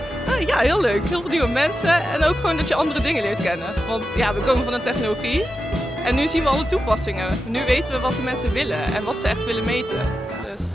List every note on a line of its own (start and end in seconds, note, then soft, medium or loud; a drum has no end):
0.00 0.22 G#3 medium
0.00 0.22 B3 medium
0.00 0.22 D4 medium
0.00 0.22 E4 medium
0.00 0.23 G#4 medium
0.00 0.61 D5 medium
0.11 0.24 E1 medium
0.11 0.33 E3 medium
0.11 0.33 B3 medium
0.11 0.33 D4 medium
0.11 0.33 G#4 medium
0.11 closed hi-hat medium
0.25 0.59 B1 medium
0.25 snare medium
0.25 closed hi-hat medium
0.49 0.72 E3 medium
0.49 0.72 B3 medium
0.49 0.72 D4 medium
0.49 0.71 G#4 medium
0.49 closed hi-hat medium
0.65 0.98 C#2 medium
0.65 kick medium
0.65 closed hi-hat medium
0.88 1.11 E3 medium
0.88 1.40 G#3 medium
0.88 1.11 B3 medium
0.88 1.40 B3 medium
0.88 1.11 D4 medium
0.88 1.40 D4 medium
0.88 1.40 E4 medium
0.88 1.10 G#4 medium
0.88 1.40 G#4 medium
0.88 closed hi-hat soft
1.03 1.37 D2 medium
1.03 kick medium
1.03 snare loud
1.03 closed hi-hat medium
1.28 1.43 E3 medium
1.28 1.42 B3 medium
1.28 1.42 D4 medium
1.28 1.42 G#4 medium
1.28 1.36 E5 medium
1.28 closed hi-hat medium
1.42 1.76 A1 medium
1.42 1.57 C#4 medium
1.42 1.57 G4 medium
1.42 1.57 A4 medium
1.42 1.84 E5 loud
1.42 kick loud
1.42 closed hi-hat medium
1.66 1.89 A3 medium
1.66 2.12 C#4 medium
1.66 1.89 E4 medium
1.66 1.89 G4 medium
1.66 2.12 G4 medium
1.66 2.12 A4 medium
1.66 1.88 C#5 medium
1.66 closed hi-hat medium
1.81 2.15 A1 medium
1.81 2.23 C#5 medium
1.81 snare medium
1.81 closed hi-hat medium
2.05 2.28 A3 medium
2.05 2.28 E4 medium
2.05 2.28 G4 medium
2.05 2.27 C#5 medium
2.05 closed hi-hat medium
2.21 2.55 C#2 medium
2.21 2.47 B4 medium
2.21 kick loud
2.21 closed hi-hat medium
2.44 2.67 A3 medium
2.44 2.67 E4 medium
2.44 2.67 G4 medium
2.44 2.83 B4 medium
2.44 2.66 C#5 medium
2.44 closed hi-hat soft
2.60 2.94 E2 medium
2.60 kick medium
2.60 snare loud
2.60 closed hi-hat medium
2.83 3.06 A3 medium
2.83 3.06 E4 medium
2.83 3.06 G4 medium
2.83 3.06 C#5 medium
2.83 2.94 E5 medium
2.83 closed hi-hat medium
2.95 3.20 A1 medium
2.95 2.99 D#5 medium
2.99 3.39 E5 loud
2.99 kick loud
2.99 closed hi-hat medium
3.22 3.36 A1 medium
3.22 3.45 A3 medium
3.22 3.45 E4 medium
3.22 3.45 G4 medium
3.22 3.44 C#5 medium
3.22 closed hi-hat medium
3.37 3.71 E2 medium
3.37 3.79 C#5 medium
3.37 snare loud
3.37 closed hi-hat medium
3.62 3.85 A3 medium
3.62 3.84 E4 medium
3.62 3.84 G4 medium
3.62 3.84 C#5 medium
3.62 closed hi-hat medium
3.77 4.11 F#2 medium
3.77 3.99 G3 medium
3.77 3.99 A3 medium
3.77 3.99 C#4 soft
3.77 3.99 E4 soft
3.77 4.00 G4 medium
3.77 4.02 B4 medium
3.77 kick loud
3.77 snare soft
3.77 closed hi-hat medium
4.01 4.23 A3 medium
4.01 4.23 E4 medium
4.01 4.23 G4 medium
4.01 4.39 B4 medium
4.01 4.23 C#5 medium
4.01 closed hi-hat medium
4.16 4.50 F#1 medium
4.16 kick medium
4.16 snare loud
4.16 closed hi-hat medium
4.39 4.53 G#3 medium
4.39 4.55 A3 medium
4.39 4.53 B3 medium
4.39 4.54 D4 medium
4.39 4.54 E4 medium
4.39 4.54 G4 medium
4.39 4.54 B4 medium
4.39 4.54 C#5 medium
4.39 4.56 C#5 medium
4.39 closed hi-hat medium
4.54 4.89 E1 medium
4.54 4.70 D4 medium
4.54 4.70 E4 medium
4.54 4.70 G#4 medium
4.54 4.95 D5 loud
4.54 kick loud
4.54 closed hi-hat medium
4.79 5.01 E3 medium
4.79 5.01 B3 medium
4.79 5.24 D4 medium
4.79 5.01 D4 medium
4.79 5.24 E4 medium
4.79 5.01 G#4 medium
4.79 5.24 G#4 medium
4.79 closed hi-hat medium
4.94 5.28 E1 medium
4.94 5.35 D5 medium
4.94 snare loud
4.94 closed hi-hat medium
5.19 5.41 E3 medium
5.19 5.41 B3 medium
5.19 5.40 D4 medium
5.19 5.40 G#4 medium
5.19 closed hi-hat medium
5.33 5.67 G#1 medium
5.33 7.26 E5 loud
5.33 kick loud
5.33 closed hi-hat medium
5.58 5.80 E3 medium
5.58 5.80 B3 medium
5.58 5.80 D4 medium
5.58 5.80 G#4 medium
5.58 closed hi-hat medium
5.72 6.06 B1 medium
5.72 5.95 G#3 medium
5.72 5.95 B3 medium
5.72 5.95 D4 medium
5.72 5.95 E4 medium
5.72 5.95 G#4 medium
5.72 kick medium
5.72 snare loud
5.72 closed hi-hat medium
5.96 6.19 E3 medium
5.96 6.19 B3 medium
5.96 6.19 D4 medium
5.96 6.11 G4 medium
5.96 6.18 G#4 medium
5.96 closed hi-hat medium
6.11 6.33 E1 medium
6.11 6.34 G#3 medium
6.11 6.34 B3 medium
6.11 6.34 D4 medium
6.11 6.34 E4 medium
6.11 6.34 G#4 medium
6.11 6.36 B4 medium
6.11 kick loud
6.11 closed hi-hat medium
6.36 6.49 E1 medium
6.36 6.59 E3 medium
6.36 6.58 B3 medium
6.36 6.58 D4 medium
6.36 6.58 G#4 medium
6.36 6.51 D5 medium
6.36 closed hi-hat medium
6.51 6.85 B1 medium
6.51 6.76 E5 medium
6.51 snare loud
6.51 closed hi-hat medium
6.76 6.98 E3 medium
6.76 6.98 B3 medium
6.76 6.98 D4 medium
6.76 6.97 G#4 medium
6.76 6.90 G5 medium
6.76 closed hi-hat medium
6.90 7.24 C#2 medium
6.90 7.29 E5 medium
6.90 kick loud
6.90 closed hi-hat medium
7.15 7.37 E3 medium
7.15 7.37 B3 medium
7.15 7.37 D4 medium
7.15 7.37 G#4 medium
7.15 closed hi-hat medium
7.29 7.63 A1 medium
7.29 kick medium
7.29 snare loud
7.29 closed hi-hat medium
7.54 7.69 E3 medium
7.54 7.67 A3 medium
7.54 7.67 B3 medium
7.54 7.69 B3 medium
7.54 7.69 D4 medium
7.54 7.67 D#4 medium
7.54 7.67 F#4 medium
7.54 7.69 G#4 medium
7.54 7.67 A4 medium
7.54 7.69 D5 medium
7.54 closed hi-hat medium
7.68 8.03 B1 medium
7.68 7.83 B3 medium
7.68 7.83 D#4 medium
7.68 7.83 A4 medium
7.68 8.10 D5 loud
7.68 kick loud
7.68 closed hi-hat medium
7.93 8.16 B2 medium
7.93 8.15 A3 medium
7.93 8.38 B3 medium
7.93 8.38 D#4 medium
7.93 8.15 D#4 medium
7.93 8.15 F#4 medium
7.93 8.38 A4 medium
7.93 closed hi-hat medium
8.07 8.41 B1 medium
8.07 8.49 B4 medium
8.07 snare medium
8.07 closed hi-hat medium
8.32 8.55 B2 medium
8.32 8.45 A3 medium
8.32 8.55 A3 medium
8.32 8.45 B3 medium
8.32 8.45 D#4 medium
8.32 8.55 D#4 medium
8.32 8.45 F#4 medium
8.32 8.54 F#4 medium
8.32 8.45 A4 medium
8.32 closed hi-hat medium
8.47 8.81 D#2 medium
8.47 8.74 G4 medium
8.47 kick medium
8.47 closed hi-hat medium
8.72 8.94 B2 medium
8.72 8.94 A3 medium
8.72 8.94 D#4 medium
8.72 8.93 F#4 medium
8.72 9.28 G4 medium
8.72 closed hi-hat medium
8.86 9.20 F#2 medium
8.86 9.09 A3 medium
8.86 9.09 B3 medium
8.86 9.09 D#4 medium
8.86 9.09 F#4 medium
8.86 9.09 A4 medium
8.86 kick medium
8.86 snare loud
8.86 closed hi-hat medium
9.11 9.26 B2 medium
9.11 9.25 A3 medium
9.11 9.25 D#4 medium
9.11 9.25 F#4 medium
9.11 closed hi-hat medium
9.25 9.47 A1 medium
9.25 9.92 C#4 medium
9.25 9.92 G4 medium
9.25 9.92 A4 loud
9.25 10.01 A4 medium
9.25 kick loud
9.25 closed hi-hat medium
9.50 9.62 A1 medium
9.50 9.72 A2 medium
9.50 9.72 G3 medium
9.50 9.72 C#4 medium
9.50 9.72 E4 medium
9.50 closed hi-hat medium
9.64 9.98 E2 medium
9.64 snare loud
9.64 closed hi-hat medium
9.89 10.11 A2 medium
9.89 10.11 G3 medium
9.89 10.11 C#4 medium
9.89 10.11 E4 medium
9.89 10.04 A4 medium
9.89 10.04 C#5 medium
9.89 closed hi-hat medium
10.04 10.38 F#2 medium
10.04 10.27 A3 medium
10.04 10.27 C#4 medium
10.04 10.27 E4 soft
10.04 10.27 G4 medium
10.04 10.27 A4 medium
10.04 10.28 A4 medium
10.04 10.30 C#5 loud
10.04 kick medium
10.04 closed hi-hat medium
10.29 10.47 A2 medium
10.29 10.47 G3 medium
10.29 10.47 C#4 medium
10.29 10.47 E4 medium
10.29 10.44 E5 medium
10.29 closed hi-hat medium
10.43 10.47 G2 medium
10.43 kick medium
10.43 closed hi-hat medium